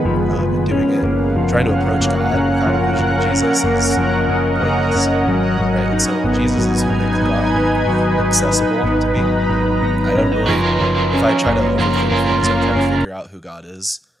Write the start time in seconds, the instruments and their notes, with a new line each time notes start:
Already playing: clean electric guitar B3 D#4
0.04 picked electric bass F#1, clean electric guitar F3, ambient pad C#4 A#4 F5 F#5
0.38 picked electric bass F#1, clean electric guitar F3
0.71 clean electric guitar C#4
1.03 picked electric bass F#1, clean electric guitar A#3
1.35 picked electric bass F#1, clean electric guitar F3
1.68 picked electric bass F#1, clean electric guitar C#4
2.00 picked electric bass F#1, clean electric guitar A#3
2.33 picked electric bass F#1, clean electric guitar C#4
2.66 picked electric bass F#1, clean electric guitar F3, ambient pad D#5
2.99 picked electric bass F#1, clean electric guitar F3
3.31 clean electric guitar C#4
3.64 picked electric bass F#1, clean electric guitar A#3
3.97 picked electric bass F#1, clean electric guitar F3
4.29 picked electric bass F#1, clean electric guitar C#4
4.62 picked electric bass F#1, clean electric guitar A#3
4.95 picked electric bass F#1, clean electric guitar C#4
5.27 picked electric bass G#1, clean electric guitar F#3, ambient pad D#4 B4 G#5
5.59 picked electric bass G#1, clean electric guitar F#3
5.92 clean electric guitar D#4
6.24 picked electric bass G#1, clean electric guitar B3
6.58 picked electric bass G#1, clean electric guitar F#3
6.89 picked electric bass G#1, clean electric guitar D#4
7.22 picked electric bass G#1, clean electric guitar B3
7.54 picked electric bass G#1, clean electric guitar D#4
7.86 picked electric bass G#1, clean electric guitar F#3, ambient pad A#5
8.19 picked electric bass G#1, clean electric guitar F#3
8.53 clean electric guitar D#4
8.83 picked electric bass G#1, clean electric guitar B3
9.16 picked electric bass G#1, clean electric guitar F#3
9.49 picked electric bass G#1, clean electric guitar D#4
9.82 picked electric bass G#1, clean electric guitar B3
10.16 picked electric bass G#1, clean electric guitar C#4
10.32 clean electric guitar D#4
10.46 picked electric bass F#1, clean electric guitar F3, overdriven electric guitar F#3 C#4, ambient pad C#4 A#4 F5
10.50 overdriven electric guitar F4 A#4
10.81 picked electric bass F#1, clean electric guitar F3
11.13 clean electric guitar C#4, vibraphone C#5
11.46 picked electric bass F#1, clean electric guitar A#3
11.78 picked electric bass F#1, clean electric guitar F3, overdriven electric guitar F#3 C#4 F4 A#4
12.10 picked electric bass F#1, clean electric guitar C#4, overdriven electric guitar C#4 F4 A#4
12.43 picked electric bass F#1, clean electric guitar A#3
12.75 picked electric bass F#1, clean electric guitar C#4